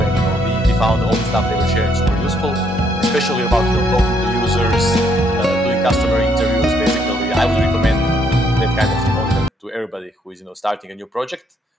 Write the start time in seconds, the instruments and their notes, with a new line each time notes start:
Already playing: fingered electric bass F#1, tine electric piano B2 F#3, clean electric guitar B3 E4 F#4, ambient pad B4 E5 F#5 E6, violin section F#5
0.15 tine electric piano B2, clean electric guitar F#3 B3 E4 F#4, violin section E5, floor tom, tambourine
0.64 fingered electric bass A1, tine electric piano F#3, kick, tambourine
0.89 floor tom
1.11 tine electric piano B2, clean electric guitar F#3 B3 E4 F#4, violin section F#5, snare, tambourine
1.36 floor tom
1.59 fingered electric bass E1, tine electric piano F#3, tambourine
2.06 fingered electric bass F#1, clean electric guitar F#2 C#3 E3 A#3 E4, tine electric piano F#3, ambient pad C#5 A#5, violin section G#5, kick, floor tom
2.11 clean electric guitar F#4
2.55 tine electric piano F#3, tambourine
2.78 floor tom
3.03 tine electric piano F#3, snare, tambourine
3.50 fingered electric bass A#1, tine electric piano F#3, nylon-string guitar F#3 F#4, kick, tambourine
3.75 floor tom
3.98 clean electric guitar E3 A#3 E4 F#4, tine electric piano F#3, kick, floor tom, tambourine
4.46 fingered electric bass F#1, tine electric piano F#3, tambourine
4.71 nylon-string guitar A#3 A#4, floor tom
4.94 clean electric guitar E3 A#3 E4 F#4, tine electric piano F#3, snare, tambourine
5.19 floor tom
5.42 tine electric piano F#3, nylon-string guitar C#4 C#5, tambourine
5.90 fingered electric bass B1, clean electric guitar B2 F#3 C#4 D#4 F#4, tine electric piano B3, nylon-string guitar C#4 C#5, violin section F#5, ambient pad B5 D#6, floor tom, tambourine
6.38 tine electric piano B3, tambourine
6.62 nylon-string guitar D#4 D#5, floor tom
6.86 tine electric piano B3, snare, tambourine
7.34 fingered electric bass F#1, tine electric piano B3, clean electric guitar C#4 F#4, nylon-string guitar E4 E5, tambourine
7.59 floor tom
7.82 fingered electric bass C2, clean electric guitar E3 A#3 E4 G4, tine electric piano C4, ambient pad A#4 G5 C6 E6, violin section G5, kick, high tom, tambourine
8.08 high tom
8.31 fingered electric bass A#1, tine electric piano C4, mid tom, tambourine
8.57 mid tom
8.81 clean electric guitar E3 A#3 E4 G4, tine electric piano C4, violin section A5, mid tom, tambourine
9.06 mid tom
9.30 fingered electric bass G1, tine electric piano C4, violin section G5, floor tom, tambourine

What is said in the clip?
and you know, we we found all the stuff they were sharing super useful, especially about you know talking to users, uh, doing customer interviews. Basically, I would recommend that kind of content to everybody who is you know starting a new project